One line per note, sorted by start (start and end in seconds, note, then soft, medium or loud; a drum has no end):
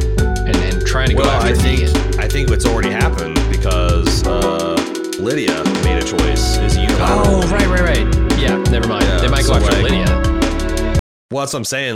0.00 0.52 G1 medium
0.00 0.18 F#4 loud
0.00 0.71 G4 medium
0.00 1.06 A4 medium
0.00 closed hi-hat medium
0.17 1.39 G3 medium
0.17 1.40 B3 medium
0.17 0.34 F#4 loud
0.17 1.41 A4 medium
0.17 1.40 F#5 medium
0.17 kick loud
0.17 closed hi-hat medium
0.36 closed hi-hat medium
0.54 0.79 G1 medium
0.54 snare loud
0.54 closed hi-hat medium
0.71 0.88 G4 medium
0.71 closed hi-hat medium
0.80 1.43 G1 medium
0.80 closed hi-hat soft
0.89 closed hi-hat medium
1.06 1.22 A4 medium
1.06 kick loud
1.06 closed hi-hat medium
1.24 snare loud
1.24 closed hi-hat medium
1.34 kick medium
1.41 1.93 D2 medium
1.41 1.56 G3 medium
1.41 1.57 B3 medium
1.41 1.58 F#4 medium
1.41 1.58 A4 medium
1.41 closed hi-hat medium
1.58 2.80 G3 medium
1.58 2.81 B3 medium
1.58 1.69 F#4 medium
1.58 2.82 A4 medium
1.58 2.81 F#5 medium
1.58 kick loud
1.58 closed hi-hat medium
1.77 closed hi-hat medium
1.95 2.20 G1 medium
1.95 2.11 G4 medium
1.95 snare loud
1.95 closed hi-hat medium
2.13 closed hi-hat medium
2.22 2.82 G1 medium
2.22 closed hi-hat soft
2.30 2.46 F#4 loud
2.30 closed hi-hat medium
2.48 kick loud
2.48 closed hi-hat medium
2.65 snare loud
2.65 closed hi-hat medium
2.82 2.98 G3 medium
2.82 2.99 B3 medium
2.82 2.99 F#4 medium
2.82 3.00 G4 medium
2.82 2.99 A4 medium
2.82 closed hi-hat medium
2.99 4.21 G3 medium
2.99 4.22 C#4 medium
2.99 4.23 B4 medium
2.99 4.22 F#5 medium
2.99 kick loud
2.99 closed hi-hat medium
3.18 3.34 G4 medium
3.18 closed hi-hat medium
3.36 3.61 A1 loud
3.36 snare loud
3.36 closed hi-hat medium
3.54 closed hi-hat medium
3.63 4.26 A1 medium
3.63 closed hi-hat soft
3.71 3.81 E4 medium
3.71 closed hi-hat medium
3.89 kick loud
3.89 closed hi-hat medium
4.06 4.23 F#4 medium
4.06 snare loud
4.06 closed hi-hat medium
4.16 kick medium
4.23 4.42 E1 medium
4.23 4.39 G3 medium
4.23 4.40 C#4 medium
4.23 4.40 F#4 medium
4.23 4.40 B4 medium
4.23 closed hi-hat medium
4.40 5.62 G3 medium
4.40 5.63 C#4 medium
4.40 4.58 E4 medium
4.40 5.64 F#4 medium
4.40 5.64 B4 loud
4.40 closed hi-hat loud
4.59 closed hi-hat medium
4.77 snare loud
4.77 closed hi-hat medium
4.86 closed hi-hat soft
4.95 5.12 F#4 medium
4.95 closed hi-hat medium
5.04 closed hi-hat soft
5.13 closed hi-hat loud
5.30 5.47 A4 medium
5.30 closed hi-hat medium
5.48 snare loud
5.48 closed hi-hat medium
5.57 closed hi-hat soft
5.65 5.80 G3 medium
5.65 5.81 C#4 medium
5.65 5.81 F#4 medium
5.65 5.82 B4 medium
5.65 snare medium
5.65 closed hi-hat medium
5.75 snare medium
5.81 7.04 G3 medium
5.81 9.85 G3 medium
5.81 9.85 B3 medium
5.81 7.04 C#4 medium
5.81 5.99 E4 loud
5.81 7.06 B4 medium
5.81 10.99 C#5 medium
5.81 7.93 F#5 medium
5.81 7.05 F#5 medium
5.81 kick loud
5.81 closed hi-hat medium
6.01 cross-stick soft
6.01 closed hi-hat medium
6.18 6.44 A1 medium
6.18 snare loud
6.18 closed hi-hat medium
6.36 6.53 F#4 medium
6.36 closed hi-hat medium
6.45 7.08 A1 medium
6.45 closed hi-hat soft
6.54 closed hi-hat loud
6.71 6.87 G4 medium
6.71 kick loud
6.71 closed hi-hat medium
6.89 snare loud
6.89 closed hi-hat medium
6.98 kick medium
7.06 7.58 E1 medium
7.06 7.21 G3 medium
7.06 7.22 C#4 medium
7.06 7.22 F#4 medium
7.06 7.23 B4 medium
7.06 closed hi-hat medium
7.22 8.45 G3 medium
7.22 8.45 C#4 medium
7.22 7.34 E4 medium
7.22 8.46 F#4 medium
7.22 8.47 B4 loud
7.22 kick loud
7.22 closed hi-hat medium
7.42 cross-stick medium
7.42 closed hi-hat medium
7.59 7.85 A1 loud
7.59 7.75 F#4 medium
7.59 snare loud
7.59 closed hi-hat medium
7.77 closed hi-hat medium
7.86 8.46 A1 medium
7.86 closed hi-hat soft
7.95 8.11 E4 loud
7.95 closed hi-hat loud
8.12 kick loud
8.12 closed hi-hat medium
8.30 snare loud
8.30 closed hi-hat medium
8.40 cross-stick soft
8.47 8.63 G3 medium
8.47 8.63 C#4 medium
8.47 8.64 F#4 medium
8.47 8.64 B4 medium
8.47 closed hi-hat medium
8.64 9.86 G3 medium
8.64 9.87 C#4 medium
8.64 9.88 B4 medium
8.64 9.87 F#5 medium
8.64 kick loud
8.64 closed hi-hat medium
8.83 8.99 G4 medium
8.83 cross-stick soft
8.83 closed hi-hat medium
9.01 9.26 A1 medium
9.01 snare loud
9.01 closed hi-hat medium
9.18 closed hi-hat medium
9.28 9.90 A1 medium
9.28 closed hi-hat soft
9.36 9.46 E4 medium
9.36 closed hi-hat medium
9.54 kick loud
9.54 closed hi-hat medium
9.71 9.87 F#4 medium
9.71 snare loud
9.71 closed hi-hat medium
9.81 kick medium
9.88 10.41 D1 medium
9.88 10.03 F#3 medium
9.88 10.99 F#3 medium
9.88 10.99 A3 medium
9.88 10.04 D4 medium
9.88 10.99 E4 medium
9.88 10.05 E4 medium
9.88 10.05 C#5 medium
9.88 closed hi-hat medium
10.05 10.99 F#3 medium
10.05 10.99 D4 medium
10.05 10.23 E4 loud
10.05 10.99 E4 medium
10.05 10.99 C#5 loud
10.05 kick loud
10.05 closed hi-hat medium
10.24 kick medium
10.24 cross-stick soft
10.24 closed hi-hat medium
10.42 10.67 D1 medium
10.42 snare loud
10.42 closed hi-hat medium
10.51 closed hi-hat soft
10.59 10.76 F#4 medium
10.59 closed hi-hat medium
10.69 10.99 D1 medium
10.69 closed hi-hat soft
10.77 closed hi-hat medium
10.95 10.99 C#5 medium
10.95 kick loud
10.95 closed hi-hat medium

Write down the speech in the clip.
and and trying to go well, after I think Negan. I think it's already happened because uh, Lydia made a choice. Is unilateral. Oh, one. right, right, right. Yeah, never mind. Yeah, they might go so, after like- Lydia. Well, that's what I'm saying.